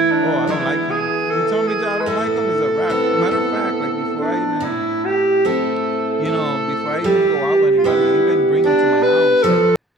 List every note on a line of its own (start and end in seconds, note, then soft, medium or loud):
0.00 3.17 E3 medium
0.00 0.13 E4 medium
0.00 0.49 E4 medium
0.11 0.53 D4 medium
0.47 0.86 G#3 soft
0.47 2.90 B3 medium
0.47 2.07 E4 medium
0.47 0.92 E4 medium
0.90 1.32 G#4 medium
1.31 1.69 A4 medium
1.68 2.02 G#4 medium
2.00 2.09 B4 medium
2.06 4.59 A2 medium
2.06 2.91 E4 medium
2.06 4.18 A4 medium
2.90 3.30 B3 soft
2.90 5.45 C4 soft
2.90 5.45 E4 medium
3.31 4.69 B3 soft
4.20 4.65 D4 medium
4.60 7.04 A2 medium
4.60 5.07 E4 medium
5.05 5.47 G4 medium
5.45 6.24 A3 medium
5.45 7.12 C4 soft
5.45 7.13 E4 medium
5.45 6.24 A4 medium
6.24 7.12 A3 medium
6.24 6.96 A4 medium
6.96 7.08 A4 medium
7.04 9.42 G3 medium
7.04 7.60 G4 medium
7.77 7.88 F4 medium
7.84 9.50 B3 medium
7.84 8.62 D4 medium
7.84 8.37 E4 medium
7.84 9.51 G4 medium
8.64 9.51 D4 medium
8.64 9.04 D4 medium
9.03 9.44 B4 medium
9.43 9.76 F3 medium
9.43 9.76 A4 loud